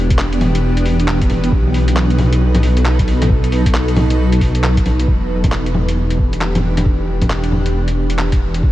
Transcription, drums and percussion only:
0.10 kick, closed hi-hat
0.19 clap
0.33 closed hi-hat
0.41 open hi-hat, low bongo
0.55 closed hi-hat
0.77 closed hi-hat
0.86 open hi-hat
1.00 closed hi-hat
1.08 clap
1.21 kick, closed hi-hat
1.30 open hi-hat, low bongo
1.44 closed hi-hat
1.52 kick
1.74 open hi-hat
1.88 closed hi-hat
1.96 clap
2.10 closed hi-hat
2.18 open hi-hat, low bongo
2.33 closed hi-hat
2.55 closed hi-hat, low bongo
2.63 open hi-hat
2.77 closed hi-hat
2.85 clap
2.99 kick, closed hi-hat
3.08 open hi-hat
3.22 closed hi-hat, low bongo
3.30 kick
3.44 closed hi-hat
3.52 open hi-hat
3.66 kick, closed hi-hat
3.74 clap
3.88 closed hi-hat
3.96 open hi-hat, low bongo
4.10 closed hi-hat
4.32 closed hi-hat
4.41 kick, open hi-hat
4.55 closed hi-hat
4.64 clap
4.77 kick, closed hi-hat
4.86 open hi-hat, low bongo
5.00 closed hi-hat
5.08 kick
5.44 kick, closed hi-hat, low bongo
5.52 clap
5.66 closed hi-hat
5.74 low bongo
5.89 closed hi-hat
6.10 closed hi-hat
6.19 kick
6.33 closed hi-hat
6.41 clap
6.55 closed hi-hat, low bongo
6.77 closed hi-hat, low bongo
6.86 kick
7.21 kick, closed hi-hat, low bongo
7.30 clap
7.44 closed hi-hat
7.52 low bongo
7.66 closed hi-hat
7.88 closed hi-hat
8.10 closed hi-hat
8.19 clap
8.32 kick, closed hi-hat
8.54 closed hi-hat
8.63 kick

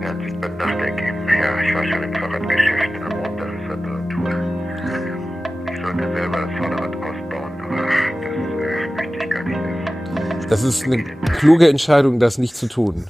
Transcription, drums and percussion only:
1.93 low woodblock
2.15 low woodblock
2.81 low woodblock
3.11 low woodblock
3.25 low woodblock
5.45 low woodblock
5.67 low woodblock
6.33 low woodblock
6.63 low woodblock
6.78 low woodblock
8.98 low woodblock
9.20 low woodblock
9.87 low woodblock
10.17 low woodblock
10.31 low woodblock
11.27 kick

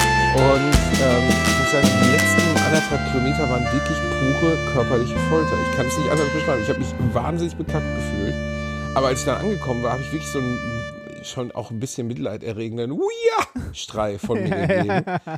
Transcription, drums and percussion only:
0.01 clap, ride
0.38 ride
0.56 clap
0.73 kick, snare, clap
0.92 snare, clap
1.29 snare
1.46 snare, clap
1.65 clap
1.84 snare
2.01 snare, clap
2.19 clap
2.38 snare, clap
2.56 snare
2.74 snare

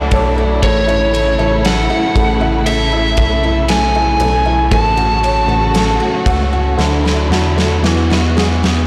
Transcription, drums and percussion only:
0.11 kick, ride
0.63 kick, ride
0.89 ride
1.14 ride
1.65 snare, ride
2.16 kick, ride
2.66 ride
3.17 kick, ride
3.69 snare, ride
4.20 ride
4.72 kick, ride
4.97 ride
5.24 ride
5.75 snare, ride
6.26 kick, ride
6.80 snare
7.06 snare
7.32 snare
7.59 snare
7.84 snare
8.12 snare
8.38 snare
8.64 snare

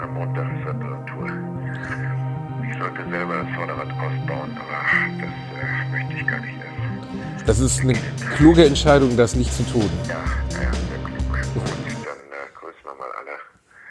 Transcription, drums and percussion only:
7.47 kick, closed hi-hat
7.71 closed hi-hat
7.94 snare, closed hi-hat
8.18 closed hi-hat
8.41 kick, closed hi-hat
8.53 snare
8.64 snare, closed hi-hat
8.76 kick
8.87 snare, closed hi-hat
9.00 snare
9.11 closed hi-hat
9.34 kick, closed hi-hat
9.46 snare
9.57 open hi-hat
9.80 snare, closed hi-hat
10.04 closed hi-hat
10.26 kick, closed hi-hat
10.50 closed hi-hat
10.63 kick
10.73 snare, closed hi-hat
11.19 kick, closed hi-hat
11.43 closed hi-hat
11.66 snare, closed hi-hat
11.89 closed hi-hat

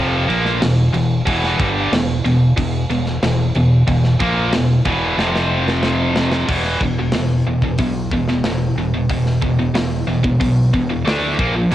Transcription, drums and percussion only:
0.30 crash
0.45 snare
0.62 snare, crash
0.94 crash
1.27 kick, crash
1.43 snare
1.60 kick, crash
1.93 snare, crash
2.26 crash
2.58 kick, crash
2.91 crash
3.06 snare
3.23 snare, crash
3.55 crash
3.88 kick, crash
4.04 snare
4.20 kick, crash
4.53 snare, crash
4.85 kick, crash
5.19 snare
5.35 snare
5.68 snare
5.83 snare
6.16 snare
6.31 snare
6.48 kick, crash
6.64 snare
6.81 kick
7.12 snare, open hi-hat
7.62 kick
7.78 kick, open hi-hat
8.11 kick
8.28 snare
8.44 snare, open hi-hat
9.09 kick, open hi-hat
9.26 snare
9.42 kick
9.75 snare, open hi-hat
10.24 kick
10.41 kick, open hi-hat
10.74 kick
11.07 snare, open hi-hat
11.39 kick
11.71 open hi-hat

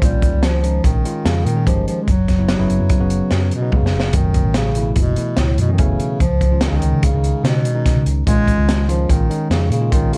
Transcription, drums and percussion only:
0.02 kick, closed hi-hat
0.22 kick, closed hi-hat
0.43 snare, closed hi-hat
0.64 closed hi-hat
0.84 kick, closed hi-hat
1.05 closed hi-hat
1.26 snare, closed hi-hat
1.46 closed hi-hat
1.67 kick, closed hi-hat
1.88 closed hi-hat
2.08 kick, closed hi-hat
2.28 kick, snare, closed hi-hat
2.49 snare, closed hi-hat
2.70 closed hi-hat
2.90 kick, closed hi-hat
3.10 closed hi-hat
3.31 snare, closed hi-hat
3.51 closed hi-hat
3.72 kick, high tom
3.86 snare
4.00 snare
4.13 kick, closed hi-hat
4.34 kick, closed hi-hat
4.54 snare, closed hi-hat
4.75 closed hi-hat
4.96 kick, closed hi-hat
5.16 closed hi-hat
5.37 snare, closed hi-hat
5.58 closed hi-hat
5.78 kick, closed hi-hat
6.00 closed hi-hat
6.20 kick, closed hi-hat
6.41 kick, closed hi-hat
6.61 snare, closed hi-hat
6.82 closed hi-hat
7.03 kick, closed hi-hat
7.24 closed hi-hat
7.45 snare, closed hi-hat
7.65 closed hi-hat
7.86 kick, snare, closed hi-hat
8.06 closed hi-hat
8.27 kick, closed hi-hat
8.48 kick, closed hi-hat
8.69 snare, closed hi-hat
8.89 closed hi-hat
9.10 kick, closed hi-hat
9.31 closed hi-hat
9.51 snare, closed hi-hat
9.72 closed hi-hat
9.92 kick, closed hi-hat
10.13 closed hi-hat

